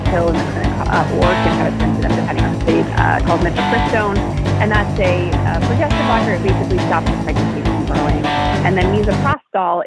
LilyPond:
<<
  \new Staff \with { instrumentName = "Overdriven electric guitar" } { \clef bass \time 4/4 \key g \mixolydian \tempo 4 = 205 <g, d>8 r8 <g, d>8 r8 <g, d>8 r8 <g, d>8 r8 | <a, e a>4 <a, e>8 r8 <a, e>8 r8 <a, e>8 r8 | <a, e>8 r8 <a, e>8 r8 <a, e>8 r8 <a, e>8 r8 | <g, d g>4 <g, d>8 r8 <g, d>8 r8 <g, d>8 r8 |
<g, d>8 r8 <g, d>8 r8 <g, d>8 r8 <g, d>8 r8 | <a, e a>4 <a, e>8 r8 <a, e>8 r8 <a, e>8 r8 | <a, e>8 r8 <a, e>8 r8 <a, e>8 r8 <a, e>8 r8 | <g, d g>4 <g, d>8 r8 <g, d>8 r8 <g, d>8 r8 | }
  \new Staff \with { instrumentName = "Overdriven electric guitar" } { \clef bass \time 4/4 \key g \mixolydian r1 | <a, e a>4 <a, e>8 r8 <a, e>8 r8 <a, e>8 r8 | <a, e>8 r8 <a, e>8 r8 <a, e>8 r8 <a, e>8 r8 | <g, d g>4 <g, d>8 r8 <g, d>8 r8 <g, d>8 r8 |
<g, d>8 r8 <g, d>8 r8 <g, d>8 r8 <g, d>8 r8 | <a, e a>4 <a, e>8 r8 <a, e>8 r8 <a, e>8 r8 | <a, e>8 r8 <a, e>8 r8 <a, e>8 r8 <a, e>8 r8 | <g, d g>4 <g, d>8 r8 <g, d>8 r8 <g, d>8 r8 | }
  \new Staff \with { instrumentName = "Picked electric bass" } { \clef bass \time 4/4 \key g \mixolydian g,,8 g,,8 g,,8 g,,8 g,,8 g,,8 g,,8 g,,8 | a,,8 a,,8 a,,8 a,,8 a,,8 a,,8 a,,8 a,,8 | a,,8 a,,8 a,,8 a,,8 a,,8 a,,8 a,,8 g,,8 | g,,8 g,,8 g,,8 g,,8 g,,8 g,,8 g,,8 g,,8 |
g,,8 g,,8 g,,8 g,,8 g,,8 g,,8 g,,8 gis,,8 | a,,8 a,,8 a,,8 a,,8 a,,8 a,,8 a,,8 a,,8 | a,,8 a,,8 a,,8 a,,8 a,,8 a,,8 a,,8 g,,8 | g,,8 g,,8 g,,8 g,,8 g,,8 g,,8 g,,8 g,,8 | }
  \new DrumStaff \with { instrumentName = "Drums" } \drummode { \time 4/4 <hho bd>8 hho16 bd16 <hho sn>8 hho8 <hho bd>8 hho16 bd16 <hho sn>8 hho8 | <hho bd>8 hho16 bd16 <hho sn>8 hho8 <hho bd>8 hho16 bd16 <hho sn>8 hho8 | <hho bd>8 hho16 bd16 <hho sn>8 hho8 <hho bd>8 hho16 bd16 <hho sn>8 <hho bd>8 | hho8 hho16 bd16 <hho sn>8 hho8 <hho bd>8 hho16 bd16 <hho sn>8 hho8 |
<hho bd>8 hho16 bd16 <hho sn>8 hho8 <hho bd>8 hho16 bd16 <hho sn>8 hho8 | <hho bd>8 hho16 bd16 <hho sn>8 hho8 <hho bd>8 hho16 bd16 <hho sn>8 hho8 | <hho bd>8 hho16 bd16 <hho sn>8 hho8 <hho bd>8 hho16 bd16 <hho sn>8 <hho bd>8 | hho8 hho16 bd16 <hho sn>8 hho8 <hho bd>8 hho16 bd16 <hho sn>8 hho8 | }
>>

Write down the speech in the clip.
pill in the clinic uh, or can have it sent to them depending on the state uh, called mifepristone. And that's a, a, progestin blocker. It basically stops the pregnancy from growing. And then misoprostol